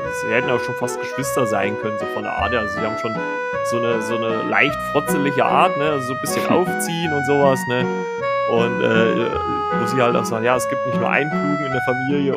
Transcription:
0.04 upright bass E2, accordion B4
0.42 steel-string acoustic guitar B3 E4 F#4 G#4
0.81 steel-string acoustic guitar B3 E4 F#4 G#4, accordion B4
0.87 accordion A4
0.96 accordion B4
1.12 accordion D#5
1.21 upright bass B1, accordion C#5
1.61 steel-string acoustic guitar B3 D#4 F#4 B4, accordion B4
1.81 accordion C#5
2.00 steel-string acoustic guitar B3 D#4 F#4 B4, accordion D#5
2.22 accordion F#5
2.37 upright bass E2, accordion D5
2.76 steel-string acoustic guitar B3 D4 E4 G#4, accordion E5
3.14 steel-string acoustic guitar B3 D4 E4 G#4, accordion B4
3.53 upright bass A1, accordion C#5
3.90 steel-string acoustic guitar A3 C#4 E4 A4, accordion B4
4.10 accordion C#5
4.29 steel-string acoustic guitar A3 C#4 E4 A4, accordion D#5
4.51 accordion E5
4.68 upright bass B1, accordion D#5
5.07 steel-string acoustic guitar F#3 B3 D#4 F#4, accordion B4
5.47 steel-string acoustic guitar F#3 B3 D#4 F#4, accordion C#5
5.55 accordion D#5
5.63 accordion C#5
5.86 upright bass G#1, accordion D#5
6.26 steel-string acoustic guitar G#3 B3 D#4 F#4, accordion C#5
6.46 accordion D#5
6.66 steel-string acoustic guitar G#3 B3 D#4 F#4, accordion F#5
6.86 accordion G#5
7.03 upright bass F#1, accordion F#5
7.41 steel-string acoustic guitar F#3 A#3 C#4 F#4, accordion A#5
7.79 steel-string acoustic guitar F#3 A#3 C#4 F#4, accordion A#4
8.18 upright bass B1, accordion C#5
8.56 steel-string acoustic guitar F#3 B3 C#4 D#4, accordion B4
8.93 steel-string acoustic guitar F#3 B3 C#4 D#4, accordion C#5
9.18 accordion A4
9.32 upright bass E2, accordion G#4
9.71 steel-string acoustic guitar F#3 G#3 B3 E4, clarinet B4
9.90 clarinet F#4
10.11 steel-string acoustic guitar F#3 G#3 B3 E4, clarinet E4
10.32 accordion B4
10.52 upright bass A1, accordion C#5
10.92 steel-string acoustic guitar F#3 A3 C#4 E4
11.12 accordion F#5
11.31 steel-string acoustic guitar F#3 A3 C#4 E4, accordion E5
11.71 upright bass A1, accordion F#5
12.09 steel-string acoustic guitar F#3 A3 C#4 E4

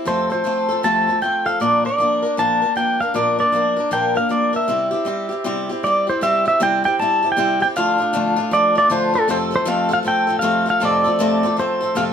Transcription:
0.05 steel-string acoustic guitar F2 C3 F3 A3 C4 A4, pedal steel guitar C5
0.30 steel-string acoustic guitar F3 A3 C4 A4, pedal steel guitar C5
0.44 steel-string acoustic guitar F3 A3 C4 A4
0.69 steel-string acoustic guitar F3 A3 C4 A4
0.83 steel-string acoustic guitar F2 C3 F3 A3 C4 A4, pedal steel guitar A5
1.08 steel-string acoustic guitar F3 A3 C4 A4
1.22 steel-string acoustic guitar F3 A3 C4 A4, pedal steel guitar G5
1.46 steel-string acoustic guitar F3 A3 C4 A4, pedal steel guitar F5
1.60 steel-string acoustic guitar A#2 F3 A#3 D4 A#4, pedal steel guitar D5
1.85 steel-string acoustic guitar A#3 D4 A#4, pedal steel guitar D5
1.98 steel-string acoustic guitar F3 A#3 D4 A#4
2.22 steel-string acoustic guitar A#3 D4 A#4
2.37 steel-string acoustic guitar A#2 F3 A#3 D4 A#4, pedal steel guitar A5
2.62 steel-string acoustic guitar A#3 D4 A#4
2.76 steel-string acoustic guitar F3 A#3 D4 A#4, pedal steel guitar G5
3.00 steel-string acoustic guitar A#3 D4 A#4, pedal steel guitar F5
3.14 steel-string acoustic guitar A#2 F3 A#3 D4 A#4, pedal steel guitar D5
3.39 steel-string acoustic guitar A#3 D4 A#4, pedal steel guitar D5
3.52 steel-string acoustic guitar F3 A#3 D4 A#4
3.76 steel-string acoustic guitar A#3 D4 A#4
3.91 steel-string acoustic guitar A#2 F3 A#3 D4 A#4, pedal steel guitar G5
4.15 steel-string acoustic guitar A#3 D4 A#4, pedal steel guitar F5
4.29 steel-string acoustic guitar F3 A#3 D4 A#4, pedal steel guitar D5
4.53 steel-string acoustic guitar A#3 D4 A#4, pedal steel guitar E5
4.68 steel-string acoustic guitar C3 G3 C4 E4 G4
4.91 steel-string acoustic guitar C4 E4 G4
5.05 steel-string acoustic guitar G3 C4 E4 G4
5.29 steel-string acoustic guitar C4 E4 G4
5.44 steel-string acoustic guitar C3 G3 C4 E4 G4
5.69 steel-string acoustic guitar C4 E4 G4
5.83 steel-string acoustic guitar G3 C4 E4 G4, pedal steel guitar D5
6.07 steel-string acoustic guitar C4 E4 G4, pedal steel guitar C5
6.21 steel-string acoustic guitar C3 G3 C4 E4 G4, pedal steel guitar E5
6.45 steel-string acoustic guitar C4 E4 G4, pedal steel guitar E5
6.60 steel-string acoustic guitar C3 G3 C4 E4 G4, pedal steel guitar G5
6.84 steel-string acoustic guitar C4 E4 G4, pedal steel guitar G5
6.99 steel-string acoustic guitar G3 C4 E4 G4, pedal steel guitar A5
7.23 steel-string acoustic guitar C4 E4 G4
7.32 pedal steel guitar G5
7.37 steel-string acoustic guitar C3 G3 C4 E4 G4
7.60 steel-string acoustic guitar C4 E4 G4, pedal steel guitar G5
7.76 steel-string acoustic guitar D3 F3 A3 D4 F4, pedal steel guitar F5
7.98 steel-string acoustic guitar A3 D4 F4
8.13 steel-string acoustic guitar D3 F3 A3 D4 F4
8.36 steel-string acoustic guitar A3 D4 F4
8.51 steel-string acoustic guitar F3 A3 D4 F4, pedal steel guitar D5
8.75 steel-string acoustic guitar A3 D4 F4, pedal steel guitar D5
8.89 steel-string acoustic guitar D3 F3 A3 D4 F4, pedal steel guitar C5
9.14 steel-string acoustic guitar A3 D4 F4, pedal steel guitar A4
9.28 steel-string acoustic guitar F2 C3 F3 A3 C4 A4, pedal steel guitar C5
9.51 steel-string acoustic guitar F3 A3 C4 A4
9.56 pedal steel guitar C5
9.65 steel-string acoustic guitar F2 C3 F3 A3 C4 A4, pedal steel guitar F5
9.89 steel-string acoustic guitar F3 A3 C4 A4
9.93 pedal steel guitar F5
10.03 steel-string acoustic guitar F3 A3 C4 A4
10.08 pedal steel guitar G5
10.27 steel-string acoustic guitar F3 A3 C4 A4
10.39 steel-string acoustic guitar F2 C3 F3 A3 C4, pedal steel guitar F5
10.44 steel-string acoustic guitar A4
10.66 steel-string acoustic guitar F3 A3 C4 A4
10.70 pedal steel guitar F5
10.80 steel-string acoustic guitar F2 C3 F3 A3 C4 A4
10.85 pedal steel guitar D5
11.04 steel-string acoustic guitar F3 A3 C4 A4
11.19 steel-string acoustic guitar F2 C3 F3 A3 C4 A4
11.43 steel-string acoustic guitar F3 A3 C4 A4
11.57 steel-string acoustic guitar F3 A3 C4 A4, pedal steel guitar C5
11.81 steel-string acoustic guitar F3 A3 C4 A4
11.95 steel-string acoustic guitar F2 C3 F3 A3 C4 A4, pedal steel guitar F5

